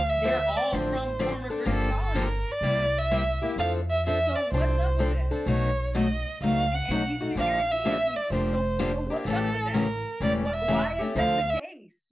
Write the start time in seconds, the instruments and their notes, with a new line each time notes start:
Already playing: upright bass D2, violin F5
0.09 violin E5
0.24 steel-string acoustic guitar D3 F3 C4 D4 A4
0.57 violin D5
0.72 upright bass A1, steel-string acoustic guitar D3 F3 C4 D4 A4, violin C5
1.19 steel-string acoustic guitar D3 F3 C4 D4 A4
1.50 steel-string acoustic guitar C4 D4 A4
1.65 upright bass G1, steel-string acoustic guitar D3 F3 A#3 D4 G4
1.72 violin A4
2.04 violin A4
2.15 steel-string acoustic guitar D3 F3 A#3 D4 G4
2.21 violin A#4
2.52 violin D5
2.61 upright bass C2, steel-string acoustic guitar C3 G3 A#3 E4 G4
2.99 violin E5
3.12 steel-string acoustic guitar C3 G3 A#3 E4 G4
3.42 steel-string acoustic guitar A#3 E4 G4
3.56 upright bass F2, steel-string acoustic guitar F3 C4 D4 A4, violin F5
3.90 violin E5
4.06 steel-string acoustic guitar F3 C4 D4 A4, violin E5
4.35 violin D5
4.52 upright bass C2, steel-string acoustic guitar F3 C4 D4 A4, violin C5
4.99 steel-string acoustic guitar F3 C4 D4 A4
5.31 steel-string acoustic guitar C4 D4 A4
5.46 upright bass B1, steel-string acoustic guitar B2 F#3 A3 D#4 F#4, violin C#5
5.95 steel-string acoustic guitar B2 F#3 A3 D#4 F#4, violin D#5
6.41 upright bass C#2, steel-string acoustic guitar B2 F#3 A3 D#4 F#4, violin F5
6.75 violin F#5
6.88 upright bass B1, steel-string acoustic guitar B2 F#3 A3 D#4 F#4
7.21 steel-string acoustic guitar A3 D#4 F#4
7.35 upright bass A#1, steel-string acoustic guitar D3 F3 A#3 D4 G4
7.40 violin F5
7.72 violin E5
7.85 steel-string acoustic guitar D3 F3 A#3 D4 G4
8.16 violin D5
8.30 upright bass F1, steel-string acoustic guitar D3 F3 A#3 D4 G4, violin C5
8.79 steel-string acoustic guitar D3 F3 A#3 D4 G4
9.10 steel-string acoustic guitar A#3 D4 G4
9.25 upright bass A1, steel-string acoustic guitar C#3 E3 A3 C#4 G4, violin A4
9.74 steel-string acoustic guitar C#3 E3 A3 C#4 G4, violin A#4
10.20 upright bass E1, steel-string acoustic guitar C#3 E3 A3 C#4 G4, violin D5
10.45 violin D5
10.53 violin E5
10.68 steel-string acoustic guitar C#3 E3 A3 C#4 G4
10.99 steel-string acoustic guitar A3 C#4 G4
11.15 upright bass D2, steel-string acoustic guitar D3 F3 C4 D4 A4, violin F5
11.50 violin E5